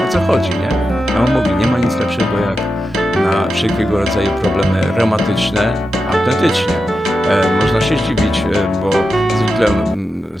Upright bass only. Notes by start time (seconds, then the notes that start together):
0.14 F#2
0.70 C2
1.64 F2
2.20 A#1
3.13 F2
3.69 C#2
4.63 F#2
5.19 B1
6.12 F#2
6.68 E2
7.62 A1
8.17 D2
9.11 A1
9.67 D2